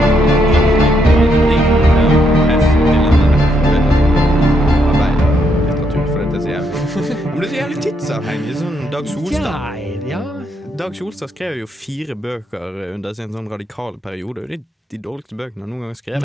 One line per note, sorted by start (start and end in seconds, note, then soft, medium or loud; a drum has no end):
0.00 1.07 D1 medium
0.00 0.47 D2 medium
0.00 0.17 D3 medium
0.00 1.01 F3 medium
0.00 1.02 A3 medium
0.00 1.05 A3 medium
0.00 0.17 A3 medium
0.00 0.10 D4 medium
0.00 1.05 F4 medium
0.00 1.05 A4 medium
0.00 1.01 D5 medium
0.00 0.09 F5 medium
0.00 0.10 A5 medium
0.28 0.43 D3 medium
0.28 0.43 A3 medium
0.28 0.36 D4 medium
0.28 0.36 F5 soft
0.28 0.36 A5 medium
0.53 0.99 D2 medium
0.53 0.69 D2 medium
0.53 0.69 D3 medium
0.53 0.62 D4 medium
0.53 0.61 F5 soft
0.53 0.62 A5 medium
0.53 taiko medium
0.79 0.95 D3 medium
0.79 0.95 A3 medium
0.79 0.88 D4 soft
0.79 0.87 F5 soft
0.79 0.87 A5 soft
1.03 3.13 D#1 medium
1.03 1.21 D#2 medium
1.03 1.51 D#2 medium
1.03 1.21 D#3 medium
1.03 3.11 G3 medium
1.03 2.95 G3 medium
1.03 2.08 A#3 medium
1.03 2.95 A#3 medium
1.03 3.11 D#4 medium
1.03 1.14 D#4 medium
1.03 3.11 A#4 medium
1.03 2.06 A#4 medium
1.03 3.11 D#5 medium
1.03 1.13 D#5 medium
1.03 1.13 G5 medium
1.03 taiko medium
1.30 1.46 D#3 medium
1.30 1.40 D#4 medium
1.30 1.38 D#5 soft
1.30 1.39 G5 soft
1.56 2.02 D#2 medium
1.56 1.73 D#3 medium
1.56 1.72 A#3 medium
1.56 1.66 D#4 medium
1.56 1.65 D#5 soft
1.56 1.65 G5 soft
1.82 1.98 D#2 medium
1.82 1.98 D#3 medium
1.82 1.92 D#4 soft
1.82 1.90 D#5 soft
1.82 1.91 G5 soft
1.82 taiko medium
2.08 2.54 D#2 medium
2.08 3.12 D#3 medium
2.08 2.24 D#3 medium
2.08 2.24 A#3 medium
2.08 3.12 D#4 medium
2.08 2.17 D#4 soft
2.08 2.17 D#5 soft
2.08 2.17 G5 soft
2.34 2.50 D#3 medium
2.34 2.50 A#3 medium
2.34 2.43 D#4 soft
2.34 2.42 D#5 soft
2.34 2.43 G5 soft
2.60 3.05 D#2 medium
2.60 2.76 D#2 medium
2.60 2.76 D#3 medium
2.60 2.69 D#4 soft
2.60 2.68 D#5 soft
2.60 2.69 G5 soft
2.60 taiko medium
2.86 3.02 D#3 medium
2.86 3.01 A#3 medium
2.86 2.94 D#4 soft
2.86 2.94 D#5 soft
2.86 2.94 G5 soft
3.11 5.19 D1 medium
3.11 3.57 D2 medium
3.11 3.27 D2 medium
3.11 4.89 D3 medium
3.11 3.27 D3 medium
3.11 5.18 F3 medium
3.11 4.89 F3 medium
3.11 5.19 C4 medium
3.11 4.89 C4 soft
3.11 3.20 C4 soft
3.11 4.89 D4 medium
3.11 5.17 A4 medium
3.11 5.18 D5 medium
3.11 3.19 F5 soft
3.11 3.21 A5 soft
3.11 taiko medium
3.38 3.53 D3 medium
3.38 3.46 C4 soft
3.38 3.46 F5 soft
3.38 3.46 A5 soft
3.63 4.09 D2 soft
3.63 3.79 D3 soft
3.63 3.79 A3 soft
3.63 3.72 C4 soft
3.63 3.72 F5 soft
3.63 3.71 A5 soft
3.89 4.05 D2 medium
3.89 4.05 D3 medium
3.89 3.98 C4 soft
3.89 3.98 F5 soft
3.89 3.98 A5 soft
3.89 taiko medium
4.15 4.61 D2 soft
4.15 4.31 D3 medium
4.15 4.30 A3 medium
4.15 4.23 C4 soft
4.15 4.24 F5 soft
4.15 4.24 A5 soft
4.40 4.57 D3 medium
4.40 4.56 A3 medium
4.40 4.49 C4 soft
4.40 4.50 F5 soft
4.40 4.50 A5 soft
4.66 5.13 D2 soft
4.66 4.83 D2 medium
4.66 4.82 D3 medium
4.66 4.74 C4 soft
4.66 4.75 F5 soft
4.66 4.76 A5 soft
4.66 taiko medium
4.92 5.09 D3 medium
4.92 5.08 A3 medium
4.92 5.00 C4 soft
4.92 5.01 F5 soft
4.92 5.02 A5 soft
5.18 5.34 D3 medium
5.18 5.26 D3 medium
5.18 9.29 F3 medium
5.18 9.28 D4 medium
5.18 6.18 A4 medium
5.18 9.28 A4 medium
5.18 9.29 D5 medium
5.18 taiko medium
5.18 impact soft
5.70 5.78 D3 soft
5.70 5.86 D4 medium
5.96 6.11 D3 medium
5.96 6.04 D3 medium
6.21 6.30 D3 soft
6.21 6.37 A3 medium
6.21 6.73 F4 medium
6.47 6.55 D3 soft
6.47 6.63 D4 medium
6.73 6.81 D3 medium
6.73 6.89 D3 medium
6.73 7.12 D4 medium
6.99 7.07 D3 soft
6.99 7.15 A3 medium
7.13 7.26 G4 medium
7.25 7.33 D3 soft
7.25 7.41 D3 medium
7.25 8.29 F4 medium
7.77 7.85 D3 soft
7.77 7.92 D4 soft
8.03 8.18 D3 medium
8.03 8.11 D3 medium
8.29 8.37 D3 soft
8.29 8.45 A3 medium
8.29 9.33 D4 medium
8.54 8.62 D3 soft
8.54 8.71 D4 medium
8.81 8.96 D3 medium
8.81 8.89 D3 medium
9.07 9.15 D3 soft
9.07 9.22 A3 medium
9.32 9.40 G2 medium
9.32 9.48 G3 medium
9.32 13.46 G3 medium
9.32 13.43 D4 medium
9.32 13.46 G4 medium
9.32 10.34 B4 medium
9.32 13.42 D5 medium
9.32 taiko medium
9.84 9.92 G2 soft
9.84 10.00 G4 medium
10.10 10.18 G2 medium
10.10 10.26 G3 medium
10.36 10.45 G2 soft
10.36 10.52 D4 medium
10.36 10.87 G4 medium
10.62 10.70 G2 soft
10.62 10.78 G4 medium
10.88 10.96 G2 medium
10.88 11.04 G3 medium
10.88 11.27 D4 medium
11.14 11.22 G2 soft
11.14 11.29 D4 soft
11.28 11.40 A4 medium
11.39 11.47 G2 medium
11.39 11.55 G3 medium
11.39 12.43 G4 medium
11.92 12.00 G2 soft
11.92 12.07 G4 medium
12.17 12.25 G2 medium
12.17 12.33 G3 medium
12.43 12.51 G2 soft
12.43 13.46 D4 medium
12.43 12.59 D4 medium
12.69 12.77 G2 soft
12.69 12.85 G4 soft
12.95 13.03 G2 medium
12.95 13.10 G3 medium
13.20 13.29 G2 soft
13.20 13.36 D4 medium